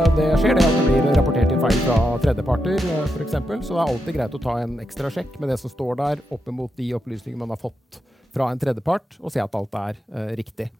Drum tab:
SD |--o---o-|--oo--o-|--o---o-|--oo--o-|
BD |o---o--o|o--oo---|o---o--o|o--oo---|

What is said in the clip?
det, skjer det at det blir rapportert inn feil fra tredjeparter uh, f.eks. Så det er alltid greit å ta en ekstra sjekk med det som står der, opp mot de opplysningene man har fått fra en tredjepart, og se at alt er uh, riktig.